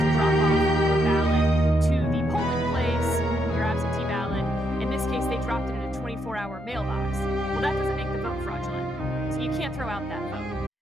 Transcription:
Already playing: D#2 D#3 F3 A#3 F4 G4 A#4 C5 F5 G5 A#5 G6
0.14 D#4 F4 A#4
0.33 F4
0.51 D#2 D#3 D#5
0.70 F5
0.88 D#4 F4 A#4
1.24 D#2 D#3 D#4 A#4 D#5 G5 D#6
1.63 D#4 F4 A#4
1.83 A#3
2.00 E1 E2 E3 G#3 E4 C#5
2.20 B2
2.37 B3 E4 G#4 B4 D#5 B5
2.58 G#4
2.74 E1 E2 G#3 A#3 A#4 B4 C#5 E5 A#5
2.95 G#5
3.12 B2 E4 G#4 C#5
3.33 E5
3.50 E1 E2 G#3 G#4 B4 G#5
3.71 G#4
3.90 B3 E4 G#4
4.11 B3
4.30 C2 C3 G3 C4 D#4 G4 C5 D#5 G5
4.52 G3
4.72 C4 D#4 C5
5.11 C2 C3 C5 D#5
5.32 D#5
5.51 C4 D#4 C5 F5 C6
5.73 C5
5.92 C2 C3 D#4 D#5
6.13 C4
6.32 G3 C4 D#4 C5 F5
6.53 C4
6.71 C2 C3 G3 D#4 G4 C5 D#5 G5
6.93 C4 G4 D#5
6.97 G2
7.12 C4 D#4 C5 F5 G5
7.24 D#4
7.31 C4 G4 D#5
7.50 C2 G2 D#4 C5 D#5 G5
7.69 C4 G4 D#5
7.75 C5
7.87 D#4 C5 D#5 G5
7.99 G2
8.06 C4 G4 D#5
8.24 C2 F2 F3 D#4 F4 C5 F5 G5
8.43 C4 G4 D#5
8.49 G2
8.62 D#4 C5 D#5 G5
8.74 C4
8.81 C4 G4 D#5
8.99 C2 C3 D#3 D#4 C5 D#5 G5
9.18 C4 G4 D#5
9.26 G2
9.37 C4 D#4 C5 F5 G5
9.50 D#4
9.56 C4 G4 D#5
9.75 C2 G2 D#3 D#4 C5 D#5 G5
9.95 C4 G4 D#5
10.01 C5
10.13 F3 D#4 F4 C5 F5 G5
10.28 G2
10.32 G#3 C4 G4 G#4 D#5 G#5
10.51 C2 F2 G3 D#4 G4 C5 D#5 G5

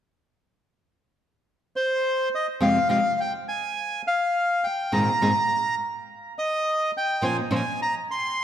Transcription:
1.76 C5
2.35 D#5
2.60 F2 C3 F3 G#3 C4 G4 F5
2.89 F2 C3 F3 G#3 C4 G4 F5
3.20 G5
3.48 G#5
4.07 F5
4.64 G5
4.92 G#2 A#2 D#3 G#3 C4 G#4 A#5
5.21 G#2 A#2 D#3 G#3 C4 G#4
6.39 D#5
6.97 G5
7.22 A#2 F3 A#3 C#4 F4 C5 G#5
7.51 A#2 F3 A#3 C#4 F4 C5
7.56 G#5
7.82 A#5
8.11 C6

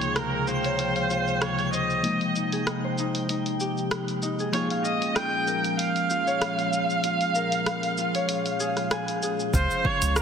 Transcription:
Already playing: C#2 C3 C#3 F3 G#3 A#3 D#4 F4 G#4 C#5 F5 G5 C6
0.01 open hi-hat, shaker
0.16 A#4, cross-stick, open hi-hat, shaker
0.47 F4 C5, shaker
0.64 C#5, open hi-hat, shaker
0.79 F4, open hi-hat, shaker
0.96 F5, open hi-hat, shaker
1.10 F4, shaker
1.27 shaker
1.41 F4 C#5, cross-stick, open hi-hat, shaker
1.59 open hi-hat, shaker
1.73 C5 D#5, shaker
1.90 shaker
2.01 C3 F3 G#3 A#3 D#4 G5, open hi-hat, shaker
2.21 open hi-hat
2.36 D#4, shaker
2.52 G#4, open hi-hat, shaker
2.67 D#4, cross-stick, open hi-hat, shaker
2.84 C5
2.98 D#4, shaker
3.15 open hi-hat, shaker
3.29 D#4, open hi-hat, shaker
3.46 open hi-hat, shaker
3.60 G4, shaker
3.78 shaker
3.91 cross-stick, open hi-hat, shaker
4.08 open hi-hat, shaker
4.22 D#4, shaker
4.39 G#4, shaker
4.52 A#2 F3 A#3 C#4 D#4 F4 G#4 C#5, open hi-hat, shaker
4.56 G#4
4.70 F5, open hi-hat
4.84 F4 D#5, shaker
5.02 open hi-hat, shaker
5.15 F4 G5, cross-stick, open hi-hat, shaker
5.47 A#4, shaker
5.64 open hi-hat, shaker
5.77 F5, open hi-hat, shaker
5.96 open hi-hat, shaker
6.10 F4, shaker
6.27 C#5, shaker
6.41 F4, cross-stick, open hi-hat, shaker
6.59 F5, open hi-hat, shaker
6.73 F4, shaker
6.90 shaker
7.04 F4, open hi-hat, shaker
7.21 open hi-hat, shaker
7.35 A#4, shaker
7.52 open hi-hat, shaker
7.66 cross-stick, open hi-hat, shaker
7.83 open hi-hat, shaker
7.98 F4, shaker
8.15 C#5, open hi-hat, shaker
8.29 F4, open hi-hat, shaker
8.46 F5, open hi-hat, shaker
8.60 G#4, shaker
8.77 F4, cross-stick, open hi-hat, shaker
8.91 G#5, cross-stick, open hi-hat, shaker
9.08 open hi-hat, shaker
9.23 G#4, shaker
9.40 shaker
9.54 C#2 C#3 F3 G#3 C#4 F4 C5, kick, shaker
9.71 shaker
9.85 C#5 C6, kick
10.02 C#2, open hi-hat, shaker
10.16 A#4, cross-stick, shaker

